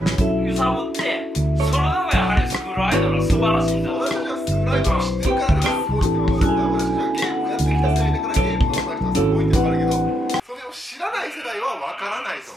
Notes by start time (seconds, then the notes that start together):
Already playing: A1 F#3 E4 G#4 B4 C#5
0.06 snare
0.18 B1 C#4 D4 E4 F#4 A4 E5, kick, closed hi-hat
0.56 closed hi-hat
0.95 closed hi-hat
0.99 cross-stick
1.35 D2, closed hi-hat
1.60 D4 A4 C#5
1.73 F#5, closed hi-hat
2.11 B1 D4 A4 C#5, kick, closed hi-hat
2.37 B2, kick
2.50 muted clean electric guitar stroke, closed hi-hat
2.55 cross-stick
2.77 B1
2.89 G#1 B3 D4 E4 C#5, closed hi-hat
2.93 F#4 A4 B4 C#5 D5
3.29 A1 C4 D4 E4 G4 A#4, kick, closed hi-hat
3.34 E5
3.39 B4
3.68 closed hi-hat
4.06 closed hi-hat
4.11 cross-stick
4.47 G1 E5, closed hi-hat
4.72 C4 G4 B4
4.82 D5, closed hi-hat
4.87 B1 C5, kick
5.23 C4 G4, kick, closed hi-hat
5.28 B4 G5
5.49 D2, kick
5.62 C4 G4, closed hi-hat
5.66 B4 A5, cross-stick
5.89 C2
6.01 A1 C4 D4 E4 G4, kick, closed hi-hat
6.05 A4
6.28 kick
6.38 D3 A3 B3 C#4 D4 A5, kick, closed hi-hat
6.42 B1 E4 F#4 G#4 G#5
6.50 A4
6.79 closed hi-hat
7.18 closed hi-hat
7.22 F#5, cross-stick
7.59 D2, closed hi-hat
7.64 G#5
7.74 F#5
7.84 D4 A4 C#5 E5
7.92 F#5, closed hi-hat
8.00 A5
8.34 B1 D4 A4 C#5, kick, closed hi-hat
8.39 A5
8.61 B2, kick
8.74 muted clean electric guitar stroke, closed hi-hat
8.78 cross-stick
9.01 B1
9.15 G#1 C#4 D4 E4 F#4 A4 C#5, closed hi-hat
9.53 A1 G3 C4 D4 E4 G4 B4 F#5, kick, closed hi-hat
9.91 closed hi-hat
10.30 G5, closed hi-hat
10.34 cross-stick